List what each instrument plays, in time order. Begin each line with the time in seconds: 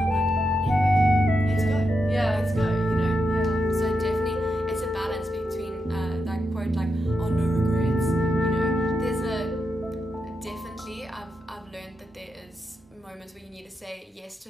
Already playing: grand piano F1 C2 A3 A4, flute G5
0.07 grand piano B4, flute A5
0.37 grand piano E5
0.66 grand piano G1, flute F#5
0.96 grand piano D2
1.27 grand piano A3, flute E5
1.57 grand piano A4
1.88 grand piano B4, flute D5
2.22 grand piano D5
2.55 grand piano A1, flute A4
2.92 grand piano E2
3.27 grand piano A3
3.63 grand piano G4
3.99 grand piano A4
4.35 grand piano C5
4.71 grand piano A4
5.08 grand piano C5
5.46 grand piano G4
5.85 grand piano E2
6.26 grand piano A3
6.66 grand piano E2
7.04 grand piano A1, flute A4
7.30 grand piano E2
7.55 grand piano A2
7.81 grand piano C3
8.07 grand piano E3
8.34 grand piano A3
8.63 grand piano C4
8.92 grand piano E4
9.22 grand piano A4
9.51 grand piano C5
9.82 grand piano E5
10.14 grand piano A5
10.47 grand piano C6
10.79 grand piano E6